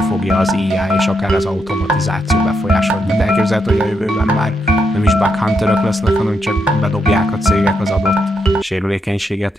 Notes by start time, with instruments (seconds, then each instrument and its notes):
Already playing: balafon A3 E4
0.00 calabash click
0.10 calabash click
0.20 calabash click
0.30 balafon G3, calabash thump
0.49 calabash click
0.70 balafon E5
0.80 calabash thump, calabash click
0.90 balafon G3, calabash click
0.99 calabash click
1.10 calabash click
1.29 balafon G4, calabash thump, calabash click
1.70 balafon E4, calabash click
1.80 calabash thump
1.90 balafon D3, calabash click
2.30 balafon A3 E4, calabash thump, calabash click
2.40 calabash click
2.70 balafon G3, calabash thump
2.90 calabash click
3.10 balafon E5
3.20 calabash thump, calabash click
3.29 balafon G3, calabash click
3.40 calabash click
3.69 balafon G4, calabash thump, calabash click
3.81 calabash click
4.09 balafon E4, calabash click
4.20 calabash thump
4.29 balafon D3, calabash click
4.68 balafon A3 E4, calabash thump, calabash click
4.78 calabash click
5.07 balafon G3, calabash thump
5.25 calabash click
5.48 balafon E5
5.56 calabash thump, calabash click
5.67 balafon G3, calabash click
5.77 calabash click
5.86 calabash click
6.07 balafon G4, calabash thump, calabash click
6.16 calabash click
6.47 balafon E4, calabash click
6.56 calabash thump
6.67 balafon D3, calabash click
7.06 balafon A3 E4, calabash thump, calabash click
7.17 calabash click
7.46 balafon G3, calabash thump, calabash click
7.67 calabash click
7.86 balafon E5, calabash click
7.96 calabash thump
8.06 balafon G3, calabash click
8.17 calabash click
8.37 calabash click
8.46 balafon G4, calabash thump
8.55 calabash click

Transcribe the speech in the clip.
fogja az IA és akár az automatizáció befolyásolni. Mm. Tehát elképzelhető, hogy a jövőben már nem is bug hunterök lesznek, hanem csak bedobják a cégek az adott sérülékenységet,